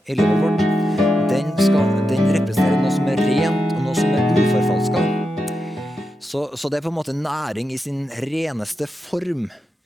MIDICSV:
0, 0, Header, 1, 2, 480
1, 0, Start_track
1, 0, Key_signature, 4, "major"
1, 0, Tempo, 398671
1, 213, Time_signature, 4, 2, 24, 8
1, 10728, End_track
2, 0, Start_track
2, 0, Title_t, "Nylon-string guitar"
2, 0, Program_c, 0, 24
2, 214, Note_on_c, 0, 56, 55
2, 215, Note_on_c, 0, 52, 73
2, 222, Note_on_c, 0, 63, 58
2, 227, Note_on_c, 0, 66, 65
2, 654, Note_off_c, 0, 56, 0
2, 659, Note_off_c, 0, 63, 0
2, 661, Note_off_c, 0, 66, 0
2, 700, Note_on_c, 0, 56, 53
2, 710, Note_on_c, 0, 66, 54
2, 712, Note_on_c, 0, 63, 48
2, 1139, Note_off_c, 0, 56, 0
2, 1141, Note_off_c, 0, 63, 0
2, 1143, Note_off_c, 0, 66, 0
2, 1149, Note_off_c, 0, 52, 0
2, 1176, Note_on_c, 0, 52, 69
2, 1182, Note_on_c, 0, 56, 59
2, 1187, Note_on_c, 0, 62, 63
2, 1189, Note_on_c, 0, 65, 62
2, 1653, Note_off_c, 0, 56, 0
2, 1653, Note_off_c, 0, 62, 0
2, 1658, Note_off_c, 0, 65, 0
2, 1900, Note_on_c, 0, 55, 61
2, 1907, Note_on_c, 0, 60, 64
2, 1911, Note_on_c, 0, 64, 67
2, 2112, Note_off_c, 0, 52, 0
2, 2140, Note_on_c, 0, 45, 72
2, 2577, Note_off_c, 0, 55, 0
2, 2581, Note_off_c, 0, 60, 0
2, 2582, Note_off_c, 0, 64, 0
2, 2612, Note_on_c, 0, 55, 52
2, 2618, Note_on_c, 0, 60, 48
2, 2621, Note_on_c, 0, 64, 59
2, 2921, Note_off_c, 0, 55, 0
2, 2925, Note_off_c, 0, 60, 0
2, 2925, Note_off_c, 0, 64, 0
2, 3072, Note_off_c, 0, 45, 0
2, 3091, Note_on_c, 0, 54, 59
2, 3092, Note_on_c, 0, 50, 68
2, 3101, Note_on_c, 0, 60, 56
2, 3107, Note_on_c, 0, 64, 66
2, 3773, Note_off_c, 0, 54, 0
2, 3779, Note_off_c, 0, 60, 0
2, 3781, Note_off_c, 0, 64, 0
2, 3818, Note_on_c, 0, 56, 64
2, 3823, Note_on_c, 0, 63, 64
2, 3829, Note_on_c, 0, 66, 68
2, 4030, Note_off_c, 0, 50, 0
2, 4065, Note_on_c, 0, 52, 77
2, 4498, Note_off_c, 0, 56, 0
2, 4500, Note_off_c, 0, 63, 0
2, 4503, Note_off_c, 0, 66, 0
2, 4774, Note_on_c, 0, 56, 55
2, 4779, Note_on_c, 0, 63, 63
2, 4782, Note_on_c, 0, 66, 67
2, 4996, Note_off_c, 0, 52, 0
2, 5023, Note_on_c, 0, 47, 77
2, 5217, Note_off_c, 0, 56, 0
2, 5218, Note_off_c, 0, 63, 0
2, 5219, Note_off_c, 0, 66, 0
2, 5246, Note_on_c, 0, 56, 67
2, 5252, Note_on_c, 0, 63, 58
2, 5256, Note_on_c, 0, 66, 75
2, 5933, Note_off_c, 0, 56, 0
2, 5935, Note_off_c, 0, 63, 0
2, 5938, Note_off_c, 0, 66, 0
2, 5955, Note_off_c, 0, 47, 0
2, 5969, Note_on_c, 0, 52, 74
2, 5974, Note_on_c, 0, 56, 54
2, 5977, Note_on_c, 0, 63, 59
2, 5983, Note_on_c, 0, 66, 64
2, 6282, Note_off_c, 0, 56, 0
2, 6286, Note_off_c, 0, 66, 0
2, 6287, Note_off_c, 0, 63, 0
2, 6463, Note_on_c, 0, 56, 52
2, 6471, Note_on_c, 0, 63, 51
2, 6472, Note_on_c, 0, 66, 52
2, 6909, Note_off_c, 0, 52, 0
2, 6938, Note_off_c, 0, 56, 0
2, 6938, Note_off_c, 0, 63, 0
2, 6941, Note_off_c, 0, 66, 0
2, 6944, Note_on_c, 0, 47, 72
2, 7185, Note_on_c, 0, 56, 58
2, 7192, Note_on_c, 0, 63, 60
2, 7192, Note_on_c, 0, 66, 72
2, 7623, Note_off_c, 0, 56, 0
2, 7624, Note_off_c, 0, 63, 0
2, 7626, Note_off_c, 0, 66, 0
2, 7669, Note_on_c, 0, 56, 53
2, 7676, Note_on_c, 0, 63, 58
2, 7682, Note_on_c, 0, 66, 63
2, 7865, Note_off_c, 0, 56, 0
2, 7865, Note_off_c, 0, 63, 0
2, 7870, Note_off_c, 0, 66, 0
2, 7876, Note_off_c, 0, 47, 0
2, 10728, End_track
0, 0, End_of_file